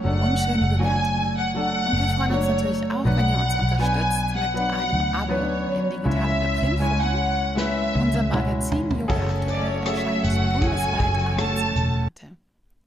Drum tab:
CC |----------------|----------------|----------------|x---------------|
HH |----------------|----------------|----------------|-xx-x-x-x-xxx-x-|
SD |----------------|----------------|--------o-------|----r-------r---|
T1 |----------------|----------------|----------oo----|----------------|
T2 |----------------|----------------|------------o---|----------------|
FT |----------------|----------------|--------------oo|----------------|
BD |----------------|----------------|----------------|o-------o-o-----|